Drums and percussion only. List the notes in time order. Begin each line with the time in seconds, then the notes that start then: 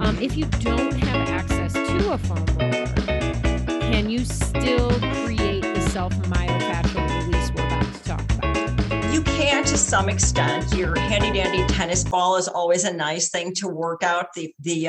0.05 kick, snare
0.17 closed hi-hat
0.29 closed hi-hat
0.42 closed hi-hat
0.52 kick, closed hi-hat
0.65 closed hi-hat
0.78 closed hi-hat
0.91 closed hi-hat
1.02 kick, snare
1.26 closed hi-hat
1.38 closed hi-hat
1.51 kick, closed hi-hat
1.75 closed hi-hat
1.87 closed hi-hat
1.99 kick, snare
2.24 closed hi-hat
2.36 closed hi-hat
2.47 kick, closed hi-hat
2.72 closed hi-hat
2.86 closed hi-hat
2.97 kick, snare
3.21 closed hi-hat
3.33 closed hi-hat
3.45 kick, closed hi-hat
3.57 closed hi-hat
3.70 closed hi-hat
3.82 closed hi-hat
3.93 kick, snare
4.18 closed hi-hat
4.30 closed hi-hat
4.41 kick, closed hi-hat
4.66 closed hi-hat
4.78 kick, closed hi-hat
4.90 kick, snare
5.13 open hi-hat
5.26 closed hi-hat
5.38 kick, closed hi-hat
5.63 closed hi-hat
5.75 closed hi-hat
5.87 kick, snare
6.11 closed hi-hat
6.24 closed hi-hat
6.34 kick, closed hi-hat
6.48 closed hi-hat
6.60 closed hi-hat
6.73 closed hi-hat
6.84 kick, snare
7.08 closed hi-hat
7.20 closed hi-hat
7.33 kick, closed hi-hat
7.57 closed hi-hat
7.69 closed hi-hat
7.81 kick, snare
7.94 closed hi-hat
8.06 closed hi-hat
8.18 closed hi-hat
8.29 kick, closed hi-hat
8.54 snare, closed hi-hat
8.67 closed hi-hat
8.78 kick, snare
8.90 closed hi-hat
9.02 closed hi-hat
9.15 closed hi-hat
9.26 kick, closed hi-hat
9.50 closed hi-hat
9.63 closed hi-hat
9.74 kick, snare
9.99 closed hi-hat
10.11 closed hi-hat
10.22 kick, closed hi-hat
10.35 closed hi-hat
10.48 closed hi-hat
10.61 closed hi-hat
10.72 kick, snare
10.96 closed hi-hat
11.08 closed hi-hat
11.20 kick, closed hi-hat
11.45 closed hi-hat
11.57 closed hi-hat
11.69 kick, snare
11.93 closed hi-hat
12.06 closed hi-hat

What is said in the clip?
um, if you don't have access to a foam roller can you still create the self myofascial release we're about to talk about? You can to some extent. Your handy dandy tennis ball is always a nice thing to work out the the